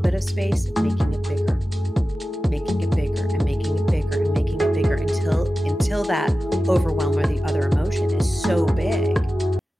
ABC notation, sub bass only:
X:1
M:4/4
L:1/8
Q:"Swing 16ths" 1/4=125
K:F#m
V:1 name="Sub bass" clef=bass
F,,3 F,,4- F,, | F,,, z2 F,,4- F,,- | F,,3 F,,4- F,, | F,,, z2 F,,4- F,,- |
F,,3 F,,4- F,, |]